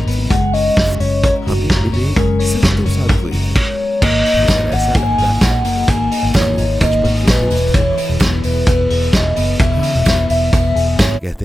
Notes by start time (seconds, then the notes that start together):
Already playing: G#3 D#4 A#4
0.07 G#1 B3, open hi-hat
0.30 F#1 G#3 F#5, kick, closed hi-hat
0.53 C#4 D#5, open hi-hat
0.76 F#1 F#4, kick, snare, closed hi-hat
1.00 F#1 C#4 C#5, open hi-hat
1.23 A#4 C#5, kick, closed hi-hat
1.46 F#1 F#4, open hi-hat
1.70 F#1 A#4, kick, snare, closed hi-hat
1.93 F#1 C#4, open hi-hat
2.16 F#1 G#3 A#4, kick, closed hi-hat
2.39 C#4, open hi-hat
2.62 F#1 F#4, kick, snare, closed hi-hat
2.86 F#1 C#4, open hi-hat
3.09 A#4, kick, closed hi-hat
3.31 F#1 F#4, open hi-hat
3.56 C#5, kick, crash
4.02 G#1 A#3 D#5, kick, crash, tambourine
4.25 D#4, open hi-hat, tambourine
4.37 G#1
4.47 G#1 A#3, kick, snare, hi-hat pedal, ride, tambourine
4.71 G#1 D#4 F#5, open hi-hat, tambourine
4.95 G#1 A#3 G#5, kick, hi-hat pedal, ride, tambourine
5.18 G#1 G#4, open hi-hat, tambourine
5.41 A#1 D#4 F#5, kick, snare, hi-hat pedal, ride, tambourine
5.65 F#1 A#3, open hi-hat, tambourine
5.88 G#1 A#3 G#5, kick, hi-hat pedal, ride, tambourine
6.12 D#4, open hi-hat, tambourine
6.23 G#1
6.34 G#1 A#3 C#5, kick, snare, hi-hat pedal, ride, tambourine
6.58 G#1 D#4, open hi-hat, tambourine
6.81 G#1 A#3 D#5, kick, hi-hat pedal, ride, tambourine
7.04 G#1 F#4, open hi-hat, tambourine
7.16 G#4
7.27 A#1 D#4 B4, kick, snare, hi-hat pedal, ride, tambourine
7.50 E1 E3, open hi-hat, tambourine
7.74 E3 C#5, kick, hi-hat pedal, ride, tambourine
7.97 E4, open hi-hat, tambourine
8.09 E1
8.20 E1 B3, kick, snare, hi-hat pedal, ride, tambourine
8.43 E1 E4 B4, open hi-hat, tambourine
8.66 E1 B3, kick, hi-hat pedal, ride, tambourine
8.90 E1 G#4, open hi-hat
9.13 E1 E4 D#5, kick, snare, hi-hat pedal, ride, tambourine
9.36 F#1 B3, open hi-hat, tambourine
9.59 E1 E3 E5, kick, hi-hat pedal, ride, tambourine
9.83 E4, open hi-hat, tambourine
9.95 E1
10.06 E1 B3, kick, snare, hi-hat pedal, ride, tambourine
10.30 E1 E4 E5, open hi-hat, tambourine
10.52 E1 B3 E5, kick, hi-hat pedal, ride, tambourine
10.76 E1 G#4, open hi-hat
10.99 G#1 E4 C#5, kick, snare, hi-hat pedal, ride, tambourine